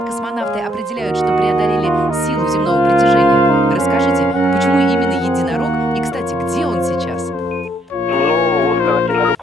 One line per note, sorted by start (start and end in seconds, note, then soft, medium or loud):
0.00 0.42 A#3 loud
0.00 0.40 F4 medium
0.40 0.79 G#3 medium
0.40 0.71 G#4 medium
0.40 0.56 C#5 medium
0.40 0.58 F5 medium
0.70 1.00 C5 medium
0.98 2.67 D#2 medium
0.98 1.79 F#4 loud
0.98 2.06 A#4 medium
0.98 1.36 A#4 medium
0.98 2.07 D#5 medium
1.55 1.81 G#4 medium
1.82 2.12 F4 loud
1.82 2.11 F#4 medium
2.10 2.66 D#4 loud
2.10 2.39 A#4 medium
2.10 2.65 A#4 medium
2.10 2.68 D#5 medium
2.38 4.34 C5 loud
2.66 3.80 C#2 medium
2.66 3.51 F4 loud
2.66 3.75 A#4 medium
2.66 3.77 F5 medium
3.50 3.77 D#4 loud
3.77 4.34 F2 medium
3.77 4.34 C#4 loud
3.77 4.34 A#4 medium
3.77 4.35 F5 medium
4.34 4.93 F#2 medium
4.34 5.19 C#4 loud
4.34 4.47 A#4 medium
4.34 5.47 A#4 medium
4.34 5.49 F#5 medium
4.63 4.76 G#4 medium
4.90 5.51 F2 medium
4.90 5.19 A#4 medium
5.20 5.49 C4 medium
5.20 5.49 G#4 medium
5.49 6.12 D#2 medium
5.49 6.11 A#3 medium
5.49 6.11 F#4 medium
5.49 6.11 A#4 medium
5.49 6.14 F#5 medium
6.12 7.31 F2 medium
6.12 7.61 F4 medium
6.12 6.66 A#4 medium
6.12 7.35 C#5 medium
6.74 7.05 C5 medium
7.04 7.35 A#4 medium
7.33 7.63 F2 medium
7.33 7.64 A4 medium
7.33 7.64 C5 medium
7.65 7.78 A4 medium
7.93 9.35 A#1 medium
7.93 9.04 F4 medium
7.93 8.53 F4 medium
7.93 9.04 A#4 medium
7.93 8.81 C#5 loud
8.52 8.80 C#4 medium
8.80 8.93 D#4 medium
8.80 9.08 C5 medium
9.08 9.35 F4 medium
9.08 9.35 A#4 loud
9.08 9.35 A#4 medium